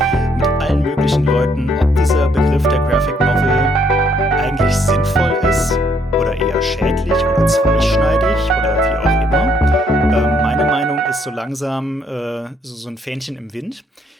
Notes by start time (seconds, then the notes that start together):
0.01 G5
0.12 E1 E4 G4 A4
0.40 E4 G4 A4 D5
0.69 D2
0.84 D4 G4 A4
0.97 D2 D4 G4 A4
1.12 D2
1.26 D4 G4 B4
1.68 D4 G4 A4
1.81 D2
1.96 D4 F#4 A4
2.09 D4 F#4 C5
2.37 D2 D4 F#4 A4
2.64 D4 F#4 A4 D5
2.92 G1 D5
3.06 D4 G4 B4
3.20 G1 D4 G4 B4 F#5
3.28 F#5
3.34 G1 F#5
3.42 F#5
3.47 D4 G4 A4 F#5
3.58 F#5
3.65 F#5
3.75 G5
3.83 G5
3.89 D4 G4 B4 G5
3.99 G5
4.06 G5
4.13 G5
4.18 D4 G4 D5 G5
4.31 D4 G4 A4 F#5
4.59 G1 D4 G4 B4 E5
4.88 D4 G4 B4 D5
5.15 E1 F#5
5.30 E4 G4 B4
5.43 E1 E4 G4 B4 E5
5.57 E1
5.69 E4 G4 B4
6.13 E4 G4 B4
6.40 E4 G4 B4
6.54 E4 G4 B4
6.81 E1 E4 G4 A4
7.09 E4 G4 A4 C#5
7.19 C#5
7.26 C#5
7.33 C#5
7.37 A1 C#5
7.50 E4 A4 C#5
7.58 C#5
7.65 A1 E4 A4 C#5
7.75 C#5
7.79 A1 C#5
7.90 E4 A4 C#5
7.97 C#5
8.05 C#5
8.13 C#5
8.23 E5
8.33 E4 A4 B4
8.50 F#5
8.62 E4 A4 C#5
8.74 E4 A4 C#5
8.78 E5
9.02 A1 E4 A4 E5 G5
9.31 E4 A4 C#5 F#5
9.41 F#5
9.48 F#5
9.55 F#5
9.61 D2 F#5
9.72 F#4 A4 D5 F#5
9.79 F#5
9.87 D2 F#4 A4 E5 F#5
9.94 F#5
10.01 D2 F#5
10.10 F#5
10.15 F#4 A4 D5 F#5
10.24 F#5
10.31 F#5
10.39 F#5
10.46 F#5
10.54 F#4 F#5
10.58 A4 D5 F#5
10.68 F#5
10.75 F#5
10.82 F#5
10.90 F#5
10.98 F#5
11.05 F#5